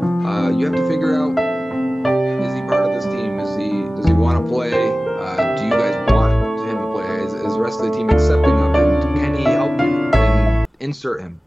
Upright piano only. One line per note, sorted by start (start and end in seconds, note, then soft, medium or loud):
0.02 2.01 F3 medium
0.37 1.02 C4 soft
0.70 1.36 A4 soft
0.70 1.41 C5 medium
1.03 1.69 C4 soft
1.37 2.03 A4 medium
1.37 2.06 E5 medium
1.71 2.03 C4 medium
2.04 4.02 C3 medium
2.04 2.72 G4 medium
2.04 2.70 D5 medium
2.38 3.02 G3 soft
2.70 3.36 D4 soft
2.70 3.70 G4 soft
2.70 3.69 D5 medium
3.04 3.70 G3 medium
3.38 4.04 D4 medium
3.71 4.05 G3 medium
4.04 6.03 E3 medium
4.38 5.70 A#3 soft
4.72 5.40 G4 soft
4.72 5.42 C5 medium
5.06 5.71 A#4 medium
5.38 6.06 G4 medium
5.38 5.74 E5 medium
5.71 6.06 A#4 medium
5.71 6.08 D5 medium
6.07 6.40 A3 medium
6.07 7.73 C#5 medium
6.12 7.75 E4 medium
6.41 6.74 A3 medium
6.75 7.07 A3 soft
7.08 7.43 A3 medium
7.44 7.78 A3 medium
7.79 8.10 A3 medium
8.09 8.42 A3 medium
8.09 8.42 D4 medium
8.09 8.42 F4 medium
8.09 8.44 A4 medium
8.13 8.44 D3 medium
8.44 8.79 D3 medium
8.44 8.76 C#4 medium
8.44 8.79 C#5 medium
8.74 9.41 D4 medium
8.74 9.41 F4 medium
8.74 9.46 D5 medium
8.80 9.12 D3 soft
9.13 9.45 D3 medium
9.46 9.77 D3 medium
9.46 9.78 E4 medium
9.46 9.80 E5 medium
9.79 10.12 D3 medium
9.79 10.12 F4 medium
9.79 10.14 F5 medium
10.13 10.65 A3 medium
10.13 10.45 E4 medium
10.13 10.65 A4 medium
10.13 10.65 C#5 medium
10.13 10.65 E5 loud
10.46 10.65 E4 medium